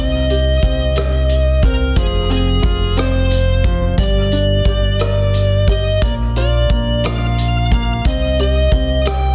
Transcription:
Already playing: C2 C4 D#5
0.30 G4, closed hi-hat
0.62 C2 C4, kick, closed hi-hat
0.96 G4, cross-stick, closed hi-hat
1.29 closed hi-hat
1.62 C4 A#4, kick, closed hi-hat
1.96 F1 F3 G#4, kick, closed hi-hat
2.30 C4 G#4, closed hi-hat
2.62 F1 F4, kick, closed hi-hat
2.97 C4 C5, cross-stick, closed hi-hat
3.31 closed hi-hat
3.64 F3, kick, closed hi-hat
3.98 G1 G3 D5, kick, closed hi-hat
4.32 D4, closed hi-hat
4.65 G1 G4, kick, closed hi-hat
4.99 A#4, cross-stick, closed hi-hat
5.34 closed hi-hat
5.67 G4 D#5, kick, closed hi-hat
6.02 A#1 A#3 D5, kick, closed hi-hat
6.36 F4 D5, closed hi-hat
6.70 A#1 A#3, kick, closed hi-hat
7.04 F4 F5, cross-stick, closed hi-hat
7.38 closed hi-hat
7.71 A#3 F5, kick, closed hi-hat
8.05 C2 C4 D#5, kick, closed hi-hat
8.39 G4 D#5, closed hi-hat
8.72 C2 C4, kick, closed hi-hat
9.05 G4 G5, cross-stick, closed hi-hat

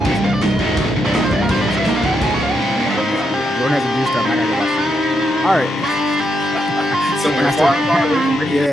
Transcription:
0.05 C1 C2 G2 G5, kick, crash
0.14 C1 C2 G2
0.23 C1 C2 G2 F5
0.34 D5
0.41 C1 C2 G2 D#5, snare, crash
0.59 D#1 D#2 A#2 D#3, kick
0.77 kick, crash
0.87 C1 C2 G2
0.94 C1 C2 G2
1.04 C1 C2 G2 C3 D5
1.14 D#5, snare, crash
1.22 C1 C2 G2 C5
1.31 C1 C2 G2 D5, kick
1.42 A#4
1.49 G1 G2 D3 G3 C5, kick, crash
1.61 D5
1.66 C1 C2 G2 C3 D#5
1.78 E5
1.85 A#1 A#2 F3 A#3 D#5, snare, crash
1.97 F5
2.03 C1 C2 G2 C3 F#5, kick
2.14 G5
2.21 C#1 C#2 G#2 C#3 G#5, kick, crash
2.34 C#5
2.43 F5
2.52 G5
2.57 C2 G2 C3
2.76 D#2 A#2
2.87 G2 D3
2.94 C2 G2 C3 D#4
3.34 G4
3.70 G4
4.06 F4
4.25 D#4
4.38 C2 G2 C3
4.53 C4
4.61 D4
4.78 D#4
5.82 G2 D3 G3 D4
6.20 G4
6.58 G4
6.94 F4
7.12 G4
7.26 G2 D3 G3
7.47 G4
7.66 D4
8.16 C4

